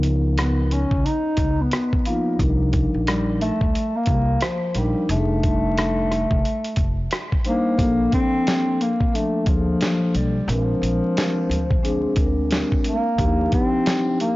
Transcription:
Already playing: C#2 F3 B3 D#4 A#4
0.03 closed hi-hat
0.38 B3, cross-stick, closed hi-hat
0.71 C#4, closed hi-hat
0.91 C#2, kick
1.06 D#4, closed hi-hat
1.37 C#2, kick, closed hi-hat
1.61 B3
1.71 cross-stick, closed hi-hat
1.93 kick
2.05 F3 A#3 B3 D#4 F4, closed hi-hat
2.39 C2 F3 D4 D#4 A#4, kick, closed hi-hat
2.73 kick, closed hi-hat
2.94 A#1
3.07 G3, cross-stick, closed hi-hat
3.41 A3, closed hi-hat
3.61 D2, kick
3.75 closed hi-hat
3.97 A#3
4.06 C2, kick, closed hi-hat
4.41 F3, cross-stick, closed hi-hat
4.75 A#1 F3 G3 D4 D#4 A#4, closed hi-hat
5.09 F1 G3 A3 D4 D#4 G#4, closed hi-hat
5.17 A4
5.43 kick, closed hi-hat
5.77 cross-stick, closed hi-hat
6.11 cross-stick, closed hi-hat
6.31 F1, kick
6.45 closed hi-hat
6.65 closed hi-hat
6.76 F1, kick, closed hi-hat
7.11 cross-stick, closed hi-hat
7.32 kick
7.44 G3 A#3 D4 D#4 C5, closed hi-hat
7.78 A#1 F3 A#3 D4 A4, kick, closed hi-hat
8.12 C4, kick, closed hi-hat
8.47 snare, closed hi-hat
8.81 A#3, closed hi-hat
9.00 kick
9.12 F3 A3 A#3 D4 A4, closed hi-hat
9.46 D2 F3 A#3 D4 G#4, kick, closed hi-hat
9.55 A4
9.81 snare, closed hi-hat
10.14 B1 G3, closed hi-hat
10.48 A#1 F3 G#3 C4 D4 A#4, closed hi-hat
10.82 A#1, closed hi-hat
11.17 snare, closed hi-hat
11.49 D2, closed hi-hat
11.71 kick
11.83 G#3 C4 D4 G#4, closed hi-hat
12.16 D2 G#3 C4 D4 A#4, kick, closed hi-hat
12.51 snare, closed hi-hat
12.72 kick
12.84 A#3, closed hi-hat
13.18 D#2 F3 D4 D#4 G4, kick, closed hi-hat
13.52 C4, kick, closed hi-hat
13.86 snare, closed hi-hat
14.20 A#3, closed hi-hat

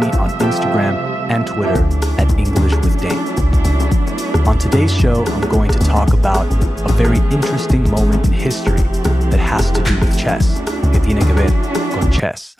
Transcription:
Already playing: C3 F3 G3 A3 F4 G4 A4 E5
0.02 cross-stick, shaker
0.13 kick, high bongo, shaker
0.29 shaker
0.39 F3 F4 G4 A4 G5, cross-stick, low bongo, shaker
0.56 shaker
1.63 F3 F4 G4 A4 E5
1.75 D2 F#3 A3 C#4 D4 E4, kick, low conga, shaker
1.91 low bongo, shaker
2.02 cross-stick, open hi-hat, shaker
2.18 C#2, shaker
2.29 kick, high bongo, shaker
2.45 shaker
2.56 D2, open hi-hat, low bongo, shaker
2.72 cross-stick, shaker
2.83 kick, low conga, shaker
2.98 shaker
3.10 cross-stick, open hi-hat, high bongo, low bongo, low conga, shaker
3.26 high bongo, shaker
3.37 C#2, kick, high bongo, shaker
3.53 kick, shaker
3.65 C#2, open hi-hat, shaker
3.80 low bongo, shaker
3.91 B3, kick, low conga, shaker
4.07 low bongo, shaker
4.18 open hi-hat, shaker
4.34 D2, cross-stick, shaker
4.45 kick, high bongo, shaker
4.61 shaker
4.72 F#2, cross-stick, open hi-hat, low bongo, shaker
4.88 shaker
4.99 kick, low conga, shaker
5.15 shaker
5.26 C#2, cross-stick, open hi-hat, high bongo, low bongo, low conga, shaker
5.42 cross-stick, high bongo, shaker
5.53 kick, high bongo, shaker
5.69 kick, cross-stick, shaker
5.81 D2, open hi-hat, shaker
5.96 low bongo, shaker
6.08 A1 E3 C#4 G#4, kick, low conga, shaker
6.23 low bongo, shaker
6.34 cross-stick, open hi-hat, shaker
6.50 G#1, shaker
6.61 kick, high bongo, shaker
6.77 shaker
6.88 A1, open hi-hat, low bongo, shaker
7.05 cross-stick, shaker
7.15 kick, low conga, shaker
7.31 shaker
7.42 cross-stick, open hi-hat, high bongo, low bongo, low conga, shaker
7.58 high bongo, shaker
7.69 G#1, kick, high bongo, shaker
7.85 kick, shaker
7.97 G#1, open hi-hat, shaker
8.12 low bongo, shaker
8.24 F3 C4 E4 G4, kick, low conga, shaker
8.39 low bongo, shaker
8.51 open hi-hat, shaker
8.67 F1, cross-stick, shaker
8.77 kick, high bongo, shaker
8.94 shaker
9.04 C2, cross-stick, open hi-hat, low bongo, shaker
9.21 shaker
9.31 kick, low conga, shaker
9.47 shaker
9.59 F1, cross-stick, open hi-hat, high bongo, low bongo, low conga, shaker
9.75 cross-stick, high bongo, shaker
9.85 kick, clap, high bongo, shaker
10.02 kick, cross-stick, shaker
10.13 A1, open hi-hat, shaker
10.28 low bongo, shaker
10.40 D2 C#4 D4 F#4, kick, low conga, shaker
10.56 low bongo, shaker
10.67 cross-stick, open hi-hat, shaker
10.83 C#2, shaker
10.94 kick, high bongo, shaker
11.10 shaker
11.21 D2, open hi-hat, low bongo, shaker
11.37 cross-stick, shaker
11.48 kick, low conga, shaker
11.63 shaker
11.75 cross-stick, open hi-hat, high bongo, low bongo, low conga, shaker
11.91 high bongo, shaker
12.02 C#2, kick, high bongo, shaker

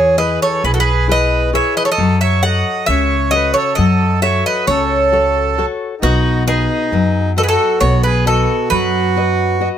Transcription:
Already playing: E2 E3 G#4 C#5
0.17 E4 G#4 B4 D#5
0.42 A4 C#5
0.64 B1 B2 G#4 B4
0.74 F#4 A4
0.79 G#4 B4
1.08 E4 G#4 B4 D#5
1.53 E4 G#4 B4 C#5 E5
1.77 B4 D#5
1.85 A4 C#5
1.91 A4 D#5
1.98 F#2 F#3
2.21 C#5 E5
2.43 F#4 A4 C#5 D#5 F#5
2.86 C#2 C#3 C#5 E5
3.31 F#4 A4 C#5 D#5
3.35 B4
3.54 A4 C#5
3.75 F#2 F#3 A4 D#5
4.22 F#4 A4 C#5 E5
4.46 B4 D#5
4.67 C#2 C#3 A4 C#5
5.12 F#4 A4 C#5
5.58 F#4 A4 C#5
6.01 B1 B3 D#4 F#4
6.47 D#4 F#4 G#4 B4 D#5
6.92 F#2 F#3
7.37 F#4 A4 B4 D#5
7.43 G#4 B4
7.49 F#4 A4
7.81 B1 B3 F#4 C#5
8.03 G#4 B4
8.25 F#4 A4 B4 D#5
8.70 F#2 F#3 F#4 B4
9.16 F#4 B4 D#5
9.61 F#4 B4 D#5

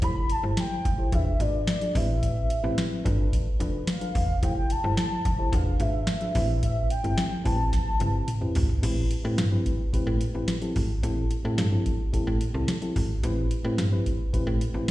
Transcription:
0.02 F1 E4 G4 A4 C5 B5, kick, closed hi-hat
0.30 A5, closed hi-hat
0.43 G1 E4 G4 A4 C5
0.57 G5, snare, closed hi-hat
0.85 F1, kick, closed hi-hat
0.98 E4 G4 A4 C5
1.12 E1 D4 F4 G#4 B4 E5, kick, closed hi-hat
1.39 G#1 D4 F4 G#4 B4 D5, closed hi-hat
1.67 snare, closed hi-hat
1.81 D4 F4 G#4 D5, closed hi-hat
1.94 A1 C4 E4 G4 B4 E5, kick, open hi-hat
2.23 kick, closed hi-hat
2.50 closed hi-hat
2.63 A1 C4 E4 G4 B4
2.78 snare, closed hi-hat
3.04 G1 D4 F4 A4 B4, kick, closed hi-hat
3.33 kick, closed hi-hat
3.60 F1 D4 F4 A4 B4, closed hi-hat
3.87 F5, snare, closed hi-hat
4.01 D4 F4 A4 B4, closed hi-hat
4.15 E1, kick, open hi-hat
4.42 F1 E4 G4 A4 C5 G5, kick, closed hi-hat
4.70 A5, closed hi-hat
4.84 G1 E4 G4 A4 C5
4.97 snare, closed hi-hat
5.25 F1, kick, closed hi-hat
5.39 E4 G4 A4 C5
5.52 E1 D4 F4 G#4 B4 F5, kick, closed hi-hat
5.80 G#1 D4 F4 G#4 B4 E5, closed hi-hat
6.07 snare, closed hi-hat
6.21 D4 F4 G#4 B4, closed hi-hat
6.34 A1 C4 E4 G4 B4, kick, open hi-hat
6.63 E5, kick, closed hi-hat
6.90 G5, closed hi-hat
7.03 G1 C4 E4 G4 A4, closed hi-hat
7.18 snare, closed hi-hat
7.44 A1 C4 E4 G4 B4 A5, kick, open hi-hat
7.73 kick, snare, closed hi-hat
8.00 G1 C4 E4 G4 B4, closed hi-hat, high tom
8.28 closed hi-hat, mid tom
8.41 C4 E4 G4 B4, mid tom
8.55 G#1, floor tom, open hi-hat
8.69 floor tom
8.82 A1 C4 E4 G4 B4, kick, closed hi-hat, crash
9.11 closed hi-hat
9.24 A2 C4 E4 G4 B4
9.38 G2, snare, closed hi-hat
9.51 C4 E4 G4 B4
9.66 kick, closed hi-hat
9.93 A2 C4 E4 G4 B4, kick, closed hi-hat
10.07 A2
10.21 closed hi-hat
10.34 A1 C4 E4 G4 B4
10.48 snare, closed hi-hat
10.61 C4 E4 G4 A4, closed hi-hat
10.76 G#1, kick, open hi-hat
11.03 A1 C4 E4 G4 A4, kick, closed hi-hat
11.31 closed hi-hat
11.44 A2 C4 E4 G4 A4
11.58 G2, snare, closed hi-hat
11.72 C4 E4 G4 A4
11.86 kick, closed hi-hat
12.13 A2 C4 E4 G4 A4, kick, closed hi-hat
12.27 A2
12.41 closed hi-hat
12.54 C2 C4 E4 G4 A4
12.68 snare, closed hi-hat
12.82 C4 E4 G4 A4, closed hi-hat
12.96 G#1, kick, open hi-hat
13.23 A1 C4 E4 G4 B4, kick, closed hi-hat
13.51 closed hi-hat
13.64 A2 C4 E4 G4 B4
13.78 G2, snare, closed hi-hat
13.92 C4 E4 G4 B4
14.06 kick, closed hi-hat
14.33 A2 C4 E4 G4 B4, kick, closed hi-hat
14.47 A2
14.61 closed hi-hat
14.74 A1 C4 E4 G4 B4

